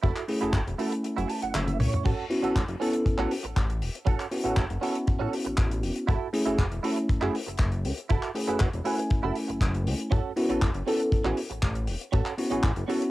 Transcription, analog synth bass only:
0.04 0.11 F#1 loud
0.42 0.52 F#1 soft
0.53 0.61 F#1 loud
0.67 0.74 E1 medium
1.18 1.25 F#1 medium
1.43 1.52 F#1 soft
1.55 1.82 F#1 medium
1.80 1.88 C#2 medium
2.06 2.13 A1 loud
2.43 2.53 A1 soft
2.56 2.64 A1 medium
2.69 2.76 F#1 medium
3.06 3.16 A1 soft
3.19 3.26 A1 medium
3.44 3.54 A1 soft
3.57 3.83 A1 medium
3.82 3.90 E1 medium
4.07 4.15 A1 medium
4.45 4.55 A1 soft
4.57 4.65 A1 loud
4.70 4.78 F#1 medium
5.21 5.28 A1 medium
5.46 5.56 A1 soft
5.58 5.85 A1 medium
5.83 5.91 E1 medium
6.09 6.16 F#1 loud
6.47 6.56 F#1 soft
6.59 6.67 F#1 loud
6.72 6.79 E1 medium
7.09 7.20 F#1 soft
7.22 7.30 F#1 medium
7.48 7.57 F#1 soft
7.59 7.86 F#1 medium
7.85 7.93 C#2 medium
8.11 8.18 F#1 medium
8.48 8.58 F#1 soft
8.61 8.69 F#1 loud
8.74 8.81 E1 medium
9.24 9.31 F#1 medium
9.49 9.59 F#1 soft
9.61 9.88 F#1 medium
9.87 9.94 C#2 medium
10.12 10.20 A1 medium
10.50 10.60 A1 soft
10.62 10.70 A1 loud
10.75 10.83 F#1 medium
11.12 11.23 A1 soft
11.25 11.33 A1 medium
11.51 11.61 A1 soft
11.63 11.90 A1 medium
11.88 11.96 E1 medium
12.13 12.21 A1 loud
12.52 12.61 A1 soft
12.64 12.72 A1 loud
12.77 12.84 F#1 medium

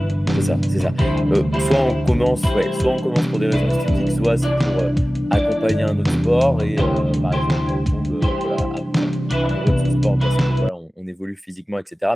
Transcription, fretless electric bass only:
0.00 0.89 G1 loud
0.99 2.33 D2 loud
3.52 3.75 C2 medium
3.88 5.22 C2 loud
5.69 6.05 G1 loud
6.05 6.67 E2 medium
6.78 8.11 D2 loud
9.30 9.53 C2 medium
9.67 10.69 C2 loud

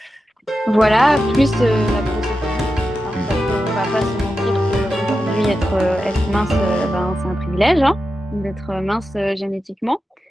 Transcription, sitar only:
0.47 0.80 A4 medium
0.47 0.84 C5 medium
0.83 0.99 F4 medium
0.83 0.99 A4 medium
1.01 1.50 E4 medium
1.01 1.54 G4 medium
1.54 1.86 D4 medium
1.54 1.87 F4 medium
1.89 2.22 D4 medium
1.89 2.25 F4 medium
2.25 2.30 F#4 medium
2.25 2.30 A4 medium
2.43 3.27 F#4 medium
2.43 3.33 A4 medium
3.33 3.65 G4 medium
3.33 3.68 B4 medium
3.67 3.84 E4 medium
3.67 3.85 A4 medium
3.86 4.35 E4 medium
3.86 4.37 G4 medium
4.38 4.71 E4 medium
4.38 4.71 G4 medium
4.74 4.80 A#4 medium
4.74 4.79 D5 medium
4.91 6.30 A4 medium
4.91 6.29 C#5 loud
6.51 9.29 D5 medium

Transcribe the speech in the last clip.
voilà, plus la grossophobie, hein, mm. parce qu'on ne va pas se mentir qu'aujourd'hui, être, être mince, ben, c'est un privilège, hein, d'être mince génétiquement.